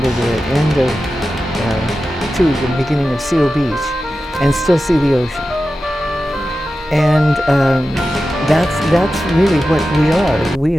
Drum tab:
CC |x---x---x---x---|x---x---x---x---|----------------|----------------|
RD |----------------|----------------|----------------|----------------|
SD |--o---o---o---o-|--o---o---o---o-|----------------|----------------|
BD |o---o---o---o---|o---o---o---o---|----------------|----------------|

CC |----------------|----------------|x---------------|----------------|
RD |----------------|----------------|----x---x---x---|x---x---x---x---|
SD |----------------|----------------|--o---o---o---o-|--o---o---o---o-|
BD |----------------|----------------|o---o---o--oo---|o---o---o--oo---|